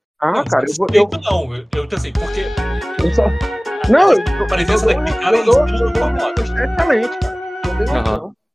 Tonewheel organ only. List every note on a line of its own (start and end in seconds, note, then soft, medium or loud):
2.16 2.84 G#4 loud
2.82 3.00 F#4 medium
3.00 3.62 A#4 loud
3.66 4.53 G#4 loud
4.50 5.37 F#4 medium
5.34 5.42 D#4 medium
5.53 6.40 F4 loud
6.37 8.02 F#4 medium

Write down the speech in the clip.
Ah, não, cara, eu vou. Eu... Não, eu, eu assim, porque. Eu só... Não, eu, a presença eu, daquele cara eu dou, eu dou uma resposta excelente, cara. Entendeu? Uhum.